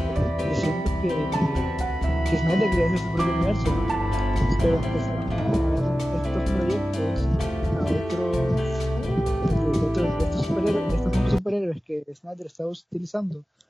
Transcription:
Already playing: E2 E3 C4 G4 B4 E5 B5
0.16 E2 D5, closed hi-hat
0.38 C4 G4 B4, closed hi-hat
0.61 C3 G3, cross-stick, closed hi-hat
0.86 E2 E3, kick, closed hi-hat
1.09 C4 G4 B4, closed hi-hat
1.32 A5, cross-stick, closed hi-hat
1.55 E2 C4 F#4 B4, closed hi-hat
1.77 D2 D3 F#4 E5 F#5 B5, kick, closed hi-hat
2.01 D2 C3 E3 F#3 E5, closed hi-hat
2.26 cross-stick, closed hi-hat
2.49 C4 F#4 B4, closed hi-hat
2.72 A1 A2, kick, closed hi-hat
2.96 cross-stick, closed hi-hat
3.17 D2 E3 F#3 C4 E4 C6 D6, closed hi-hat
3.41 A1, closed hi-hat
3.64 G1 G2 F3 A3 B3 E4 A4 E5 G5 B5, kick, cross-stick, closed hi-hat
3.88 G1 A5, closed hi-hat
4.11 F3 B3 E4, closed hi-hat
4.36 kick, cross-stick, closed hi-hat
4.58 A1 A2 C3 G3 B3 C4 E4 G5 C6, kick, closed hi-hat
4.83 G3 C4 E4, closed hi-hat
5.07 high tom
5.22 mid tom
5.28 A1 A3 D4 E4
5.36 E4, floor tom
5.50 C2 C3 E4 G4 A4, kick
5.54 D3 A3 D5 E5, closed hi-hat
5.76 C2, closed hi-hat
5.81 D4
6.00 cross-stick, closed hi-hat
6.24 A3 D4 E4, closed hi-hat
6.28 C4
6.46 G2 G3, kick, closed hi-hat
6.70 cross-stick, closed hi-hat
6.74 D4
6.93 A3 D4 E4, closed hi-hat
6.98 C4
7.16 C2, closed hi-hat
7.21 A3
7.36 F2 F3 A3 E4 G4 A4 C5, kick
7.41 E5, cross-stick, closed hi-hat
7.63 F2, closed hi-hat
7.86 A3 E4 G4, closed hi-hat
8.10 cross-stick, closed hi-hat
8.32 C2 C3, kick, closed hi-hat
8.57 A3 E4 G4, closed hi-hat
8.80 cross-stick, closed hi-hat
9.03 B1 C4 G4 B4, closed hi-hat
9.07 G4
9.24 A1 C3 A3 G4 B4, kick, closed hi-hat
9.30 E5
9.49 A1, closed hi-hat
9.53 E4
9.73 cross-stick, closed hi-hat
9.97 C4 G4 B4, closed hi-hat
10.01 D4
10.20 E2 E3, kick, closed hi-hat
10.43 cross-stick, closed hi-hat
10.48 E4
10.67 C4 G4 B4, closed hi-hat
10.72 D4
10.89 A1, closed hi-hat
10.95 B3
11.11 B1 B2 F#3 A3 D#4 F#4 A4 C#5, kick, cross-stick, closed hi-hat
11.17 D#5

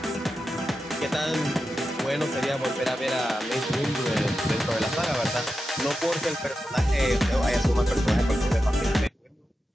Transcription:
Already playing: E3 G3 B3, riser
0.03 E2 A3 G4 E5, snare, open hi-hat
0.14 E2 G3 B4, closed hi-hat
0.25 E3 D5 F#5, kick, snare, closed hi-hat
0.36 E2 E3 B4, closed hi-hat, high conga
0.47 E2 E4 B4, snare, open hi-hat
0.58 E2 F#3 E5 G5, closed hi-hat
0.69 E3 E5 G5, kick, snare, closed hi-hat
0.80 E2 E3 B4, closed hi-hat
0.90 E2 A3 G4 E5, snare, open hi-hat
1.01 F#2 G3 B4, closed hi-hat
1.12 E3 D5 F#5, kick, snare, closed hi-hat
1.23 E2 E3 B4, closed hi-hat, high conga
1.34 E2 E4 B4, snare, open hi-hat
1.45 E2 F#3 E5 G5, closed hi-hat
1.56 E3 E5 G5, kick, snare, closed hi-hat
1.67 E2 E3 B4, closed hi-hat
1.78 E2 A3 G4 E5, snare, open hi-hat
1.88 E2 G3 B4, closed hi-hat
1.99 E3 D5 F#5, kick, snare, closed hi-hat
2.10 E2 E3 B4, closed hi-hat, high conga
2.21 E2 E4 B4, snare, open hi-hat
2.32 E2 F#3 E5 G5, closed hi-hat
2.43 E3 E5 G5, kick, snare, closed hi-hat
2.54 E2 E3 B4, closed hi-hat
2.65 E2 A3 G4 E5, snare, open hi-hat
2.75 F#2 G3 B4, closed hi-hat
2.86 E3 D5 F#5, kick, snare, closed hi-hat
2.97 E2 E3 B4, closed hi-hat, high conga
3.08 E2 E4 B4, snare, open hi-hat
3.19 E2 F#3 E5 G5, closed hi-hat, high conga
3.30 D#3 A#3 D#5 G5, kick, snare, closed hi-hat
3.41 D#2 D#3 A#4, snare, closed hi-hat
3.51 D#2 A3 G4 D#5, snare, open hi-hat
3.62 D#2 G3 A#4, snare, closed hi-hat
3.73 D#3 D#5 G5, kick, snare, closed hi-hat
3.84 D#2 D#3 A#4, snare, closed hi-hat, high conga
3.95 D#2 A3 G4 D#5, snare, open hi-hat
4.06 D#2 G3 A#4, snare, closed hi-hat
4.17 D#3 D#5 G5, kick, snare, closed hi-hat
4.27 D#2 D#3 A#4, snare, closed hi-hat
4.38 D#2 A3 G4 D#5, snare, open hi-hat
4.49 F2 G3 A#4, snare, closed hi-hat
4.60 D#3 D#5 G5, kick, snare, closed hi-hat
4.71 D#2 D#3 A#4, snare, closed hi-hat, high conga
4.82 D#2 A3 G4 D#5, snare, open hi-hat
4.93 D#2 G3 A#4, snare, closed hi-hat
5.04 D#3 D#5 G5, kick, snare, closed hi-hat
5.14 D#2 D#3 A#4, snare, closed hi-hat
5.25 D#2 D#3 D#5 G5, snare, open hi-hat
5.36 D#2 D#3 A#4, snare, closed hi-hat
5.47 D#5 G5, kick, snare, closed hi-hat
5.58 D#2 D#3 A#4, snare, closed hi-hat, high conga
5.69 D#2 D#3 D#5 G5, snare, open hi-hat
5.80 D#2 D#3 A#4, snare, closed hi-hat
5.90 D#5 G5, kick, snare, closed hi-hat
6.01 D#2 D#3 A#4, snare, closed hi-hat
6.12 D#2 D#3 D#5 G5, kick, snare, open hi-hat
6.23 F2 D#3 A#4, snare, closed hi-hat
6.34 D#5 G5
6.45 A#4
6.56 D#5 G5
6.67 A#4
6.78 G3 A3 B3 B4 G5, kick, closed hi-hat, crash, shaker
6.88 G1 G4, closed hi-hat, shaker
6.99 G1 D4 G4 E5, open hi-hat
7.10 G1 G3 G4, closed hi-hat, shaker
7.21 G3 D5 F#5, kick, snare, closed hi-hat, shaker
7.32 G1 G4, closed hi-hat, high conga, shaker
7.43 G1 D4 G4, open hi-hat
7.53 G1 G4 B4 G5, closed hi-hat, shaker
7.64 G4, kick, closed hi-hat, shaker
7.75 G1 G4, closed hi-hat, shaker
7.86 G1 D4 B4 G5, open hi-hat
7.97 A1 G3 G4, closed hi-hat, shaker
8.08 G4, kick, snare, closed hi-hat, shaker
8.19 G1 G4 E5, snare, closed hi-hat, high conga, shaker
8.30 G1 D4 G4, open hi-hat
8.41 G1 G4, closed hi-hat, shaker
8.51 G3 B4 G5, kick, closed hi-hat, shaker
8.62 G1 G4, closed hi-hat, shaker
8.73 G1 D4 G4 E5, open hi-hat
8.84 G1 G3 G4, snare, closed hi-hat, shaker
8.95 G3 D5 F#5, kick, snare, closed hi-hat, shaker

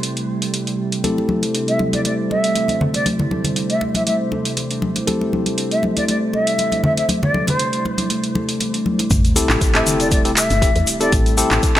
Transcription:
Already playing: C3 G3 A3 C4 E4 G4 A4
0.03 closed hi-hat
0.17 closed hi-hat
0.42 closed hi-hat
0.54 closed hi-hat
0.67 closed hi-hat
0.92 closed hi-hat
1.04 A3 C4 E4 G4 A4 C5, closed hi-hat, high conga
1.18 muted conga
1.29 A4, high conga
1.43 closed hi-hat, muted conga
1.54 D4, closed hi-hat
1.68 A3 E5, closed hi-hat
1.79 muted conga, high conga
1.93 E4 D5, closed hi-hat, high conga
2.05 A3 D5, closed hi-hat, muted conga
2.30 A4 E5, muted conga
2.44 closed hi-hat
2.55 E3, closed hi-hat, muted conga
2.68 D4, closed hi-hat, high conga
2.81 low conga
2.94 E4 D5, closed hi-hat, muted conga
3.06 A3, closed hi-hat, high conga
3.19 muted conga, low conga
3.31 A4, high conga
3.44 closed hi-hat, muted conga, low conga
3.56 D4, closed hi-hat
3.70 A3 E5, closed hi-hat
3.81 muted conga, high conga
3.95 E4 E5, closed hi-hat, high conga
4.07 A3 E5, closed hi-hat, muted conga
4.32 A4, muted conga, high conga
4.45 closed hi-hat
4.57 E3, closed hi-hat, muted conga
4.71 D4, closed hi-hat
4.82 high conga
4.96 E4, closed hi-hat, muted conga
5.07 A3 C4 E4 G4 A4, closed hi-hat, high conga
5.21 muted conga
5.33 A4, high conga
5.46 closed hi-hat, muted conga
5.58 D4, closed hi-hat
5.71 A3 E5, closed hi-hat
5.83 muted conga, high conga
5.97 E4 D5, closed hi-hat, high conga
6.08 A3 D5, closed hi-hat, muted conga
6.33 A4 E5, muted conga
6.47 closed hi-hat
6.58 E3, closed hi-hat, muted conga
6.72 D4, closed hi-hat, high conga
6.84 E5, low conga
6.97 E4 E5, closed hi-hat, muted conga
7.09 A3, closed hi-hat, high conga
7.23 D5, muted conga, low conga
7.34 A4, high conga
7.47 C5, closed hi-hat, muted conga, low conga
7.59 D4, closed hi-hat
7.73 A3, closed hi-hat
7.85 muted conga, high conga
7.98 E4, closed hi-hat, high conga
8.10 A3, closed hi-hat, muted conga
8.24 closed hi-hat
8.35 A4, muted conga, high conga
8.49 closed hi-hat
8.60 E3, closed hi-hat, muted conga
8.74 D4, closed hi-hat
8.86 high conga
8.99 E4, closed hi-hat, muted conga
9.10 A1 C3 G3 A3 E4 G4, kick, closed hi-hat, mid tom, sub drop, shaker
9.25 closed hi-hat, shaker
9.36 C4 E4 G4 A4, open hi-hat, shaker
9.49 A1, clap, shaker
9.61 D4, kick, closed hi-hat, shaker
9.74 A1 A3 C4 E4 G4 A4 E5, clap, closed hi-hat, shaker
9.87 open hi-hat, mid tom, shaker
10.00 E4 D5, closed hi-hat, shaker
10.11 A3 D5, kick, closed hi-hat, shaker
10.25 C4 E4 G4 A4, closed hi-hat, shaker
10.37 A4 E5, clap, open hi-hat, shaker
10.50 G1, closed hi-hat, shaker
10.62 E3 C4 E4 G4 A4, kick, closed hi-hat, shaker
10.75 E2 D4, closed hi-hat, shaker
10.87 open hi-hat, shaker
11.01 C4 E4 G4 A4 D5, closed hi-hat, shaker
11.12 A1 A3, kick, closed hi-hat, shaker
11.26 closed hi-hat, shaker
11.37 C4 E4 G4 A4, open hi-hat, shaker
11.51 A1, clap, shaker
11.63 D4, kick, closed hi-hat, shaker
11.76 A1 A3 C4 E4 G4 A4 E5

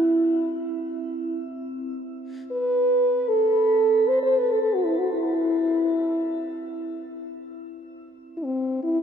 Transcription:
Already playing: C4 E4
2.51 B4
3.28 A4
4.08 C5
4.22 C5
4.38 B4
4.51 A4
4.62 A4
4.75 F#4
4.85 E4
4.99 F#4
5.13 E4
8.37 E4
8.44 C4
8.83 E4

